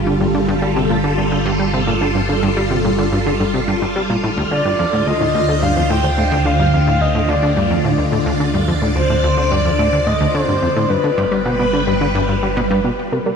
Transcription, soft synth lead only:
0, 0, Header, 1, 2, 480
1, 0, Start_track
1, 0, Tempo, 555556
1, 1738, Time_signature, 4, 2, 24, 8
1, 11540, End_track
2, 0, Start_track
2, 0, Title_t, "Soft synth lead"
2, 0, Program_c, 0, 80
2, 3900, Note_on_c, 0, 74, 92
2, 4379, Note_on_c, 0, 75, 102
2, 4392, Note_off_c, 0, 74, 0
2, 4858, Note_on_c, 0, 77, 98
2, 4871, Note_off_c, 0, 75, 0
2, 5096, Note_on_c, 0, 79, 111
2, 5109, Note_off_c, 0, 77, 0
2, 5578, Note_on_c, 0, 77, 104
2, 5591, Note_off_c, 0, 79, 0
2, 5814, Note_off_c, 0, 77, 0
2, 5819, Note_on_c, 0, 77, 96
2, 6059, Note_on_c, 0, 75, 86
2, 6072, Note_off_c, 0, 77, 0
2, 6299, Note_on_c, 0, 74, 84
2, 6312, Note_off_c, 0, 75, 0
2, 7019, Note_off_c, 0, 74, 0
2, 7738, Note_on_c, 0, 72, 102
2, 8217, Note_on_c, 0, 74, 111
2, 8230, Note_off_c, 0, 72, 0
2, 8696, Note_on_c, 0, 75, 105
2, 8709, Note_off_c, 0, 74, 0
2, 8936, Note_on_c, 0, 72, 104
2, 8949, Note_off_c, 0, 75, 0
2, 9414, Note_on_c, 0, 71, 98
2, 9427, Note_off_c, 0, 72, 0
2, 11096, Note_off_c, 0, 71, 0
2, 11540, End_track
0, 0, End_of_file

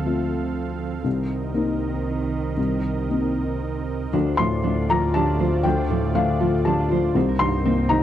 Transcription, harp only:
0, 0, Header, 1, 2, 480
1, 0, Start_track
1, 0, Tempo, 497512
1, 1017, Time_signature, 3, 2, 24, 8
1, 1982, Tempo, 516796
1, 4382, Tempo, 500000
1, 7632, End_track
2, 0, Start_track
2, 0, Title_t, "Harp"
2, 0, Program_c, 0, 46
2, 3910, Note_on_c, 0, 62, 94
2, 4037, Note_on_c, 0, 72, 60
2, 4153, Note_on_c, 0, 69, 64
2, 4368, Note_off_c, 0, 62, 0
2, 4379, Note_on_c, 0, 62, 82
2, 4612, Note_off_c, 0, 69, 0
2, 4624, Note_on_c, 0, 69, 60
2, 4743, Note_on_c, 0, 65, 58
2, 4856, Note_off_c, 0, 62, 0
2, 4868, Note_on_c, 0, 62, 91
2, 4972, Note_off_c, 0, 65, 0
2, 4984, Note_on_c, 0, 65, 64
2, 5101, Note_off_c, 0, 72, 0
2, 5112, Note_on_c, 0, 72, 67
2, 5339, Note_off_c, 0, 62, 0
2, 5350, Note_on_c, 0, 62, 91
2, 5456, Note_off_c, 0, 72, 0
2, 5468, Note_on_c, 0, 72, 64
2, 5582, Note_off_c, 0, 69, 0
2, 5594, Note_on_c, 0, 69, 61
2, 5822, Note_off_c, 0, 62, 0
2, 5833, Note_on_c, 0, 62, 90
2, 6067, Note_off_c, 0, 69, 0
2, 6078, Note_on_c, 0, 69, 60
2, 6199, Note_off_c, 0, 65, 0
2, 6210, Note_on_c, 0, 65, 62
2, 6321, Note_off_c, 0, 62, 0
2, 6332, Note_on_c, 0, 62, 94
2, 6441, Note_off_c, 0, 65, 0
2, 6453, Note_on_c, 0, 65, 65
2, 6555, Note_off_c, 0, 72, 0
2, 6567, Note_on_c, 0, 72, 71
2, 6797, Note_on_c, 0, 60, 93
2, 6814, Note_off_c, 0, 69, 0
2, 6821, Note_off_c, 0, 62, 0
2, 6821, Note_off_c, 0, 65, 0
2, 6923, Note_on_c, 0, 70, 69
2, 7046, Note_on_c, 0, 67, 62
2, 7265, Note_off_c, 0, 60, 0
2, 7276, Note_on_c, 0, 60, 97
2, 7500, Note_off_c, 0, 67, 0
2, 7511, Note_on_c, 0, 67, 63
2, 7632, Note_off_c, 0, 60, 0
2, 7632, Note_off_c, 0, 67, 0
2, 7632, Note_off_c, 0, 70, 0
2, 7632, Note_off_c, 0, 72, 0
2, 7632, End_track
0, 0, End_of_file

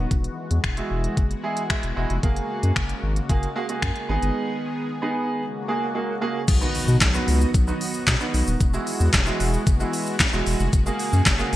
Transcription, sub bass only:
0, 0, Header, 1, 2, 480
1, 0, Start_track
1, 0, Key_signature, 5, "major"
1, 0, Tempo, 530973
1, 99, Time_signature, 4, 2, 24, 8
1, 10443, End_track
2, 0, Start_track
2, 0, Title_t, "Sub bass"
2, 0, Program_c, 0, 38
2, 100, Note_on_c, 0, 28, 103
2, 258, Note_off_c, 0, 28, 0
2, 459, Note_on_c, 0, 40, 86
2, 538, Note_off_c, 0, 40, 0
2, 578, Note_on_c, 0, 28, 93
2, 737, Note_off_c, 0, 28, 0
2, 819, Note_on_c, 0, 28, 93
2, 978, Note_off_c, 0, 28, 0
2, 1060, Note_on_c, 0, 30, 95
2, 1218, Note_off_c, 0, 30, 0
2, 1658, Note_on_c, 0, 28, 80
2, 1738, Note_off_c, 0, 28, 0
2, 1779, Note_on_c, 0, 28, 94
2, 1858, Note_off_c, 0, 28, 0
2, 1898, Note_on_c, 0, 29, 92
2, 1978, Note_off_c, 0, 29, 0
2, 2019, Note_on_c, 0, 30, 101
2, 2178, Note_off_c, 0, 30, 0
2, 2378, Note_on_c, 0, 42, 89
2, 2458, Note_off_c, 0, 42, 0
2, 2497, Note_on_c, 0, 30, 96
2, 2657, Note_off_c, 0, 30, 0
2, 2738, Note_on_c, 0, 32, 88
2, 2897, Note_off_c, 0, 32, 0
2, 2979, Note_on_c, 0, 30, 97
2, 3138, Note_off_c, 0, 30, 0
2, 3458, Note_on_c, 0, 42, 94
2, 3538, Note_off_c, 0, 42, 0
2, 3698, Note_on_c, 0, 32, 104
2, 3778, Note_off_c, 0, 32, 0
2, 3818, Note_on_c, 0, 31, 92
2, 3898, Note_off_c, 0, 31, 0
2, 5859, Note_on_c, 0, 35, 100
2, 6018, Note_off_c, 0, 35, 0
2, 6219, Note_on_c, 0, 47, 92
2, 6299, Note_off_c, 0, 47, 0
2, 6338, Note_on_c, 0, 35, 96
2, 6497, Note_off_c, 0, 35, 0
2, 6580, Note_on_c, 0, 37, 94
2, 6738, Note_off_c, 0, 37, 0
2, 6819, Note_on_c, 0, 35, 96
2, 6978, Note_off_c, 0, 35, 0
2, 7299, Note_on_c, 0, 47, 99
2, 7378, Note_off_c, 0, 47, 0
2, 7538, Note_on_c, 0, 35, 97
2, 7618, Note_off_c, 0, 35, 0
2, 7659, Note_on_c, 0, 27, 92
2, 7738, Note_off_c, 0, 27, 0
2, 7779, Note_on_c, 0, 28, 101
2, 7938, Note_off_c, 0, 28, 0
2, 8138, Note_on_c, 0, 40, 90
2, 8218, Note_off_c, 0, 40, 0
2, 8258, Note_on_c, 0, 28, 96
2, 8417, Note_off_c, 0, 28, 0
2, 8498, Note_on_c, 0, 28, 89
2, 8658, Note_off_c, 0, 28, 0
2, 8740, Note_on_c, 0, 30, 101
2, 8898, Note_off_c, 0, 30, 0
2, 9338, Note_on_c, 0, 28, 88
2, 9418, Note_off_c, 0, 28, 0
2, 9459, Note_on_c, 0, 28, 96
2, 9539, Note_off_c, 0, 28, 0
2, 9580, Note_on_c, 0, 29, 97
2, 9659, Note_off_c, 0, 29, 0
2, 9700, Note_on_c, 0, 30, 104
2, 9859, Note_off_c, 0, 30, 0
2, 10059, Note_on_c, 0, 42, 97
2, 10139, Note_off_c, 0, 42, 0
2, 10178, Note_on_c, 0, 30, 92
2, 10337, Note_off_c, 0, 30, 0
2, 10443, End_track
0, 0, End_of_file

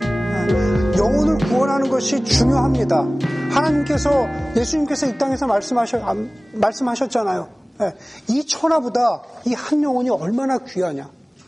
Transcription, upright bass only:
0, 0, Header, 1, 2, 480
1, 0, Start_track
1, 0, Key_signature, -3, "major"
1, 0, Tempo, 909091
1, 1219, Time_signature, 4, 2, 24, 8
1, 5682, End_track
2, 0, Start_track
2, 0, Title_t, "Upright bass"
2, 0, Program_c, 0, 32
2, 22, Note_on_c, 0, 34, 89
2, 244, Note_off_c, 0, 34, 0
2, 270, Note_on_c, 0, 32, 94
2, 488, Note_off_c, 0, 32, 0
2, 502, Note_on_c, 0, 30, 86
2, 723, Note_off_c, 0, 30, 0
2, 1221, Note_on_c, 0, 37, 104
2, 1443, Note_off_c, 0, 37, 0
2, 1942, Note_on_c, 0, 37, 86
2, 2164, Note_off_c, 0, 37, 0
2, 2181, Note_on_c, 0, 39, 98
2, 2403, Note_off_c, 0, 39, 0
2, 2418, Note_on_c, 0, 38, 81
2, 2641, Note_off_c, 0, 38, 0
2, 3143, Note_on_c, 0, 34, 92
2, 3364, Note_off_c, 0, 34, 0
2, 3866, Note_on_c, 0, 34, 87
2, 4086, Note_off_c, 0, 34, 0
2, 4109, Note_on_c, 0, 39, 98
2, 4327, Note_off_c, 0, 39, 0
2, 4344, Note_on_c, 0, 38, 77
2, 4565, Note_off_c, 0, 38, 0
2, 5682, End_track
0, 0, End_of_file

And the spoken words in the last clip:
예, 영혼을 구원하는 것이 중요합니다. 하나님께서, 예수님께서 이 땅에서 말씀하셨, 말씀하셨잖아요. 예, 이 천하보다 이 한 영혼이 얼마나 귀하냐.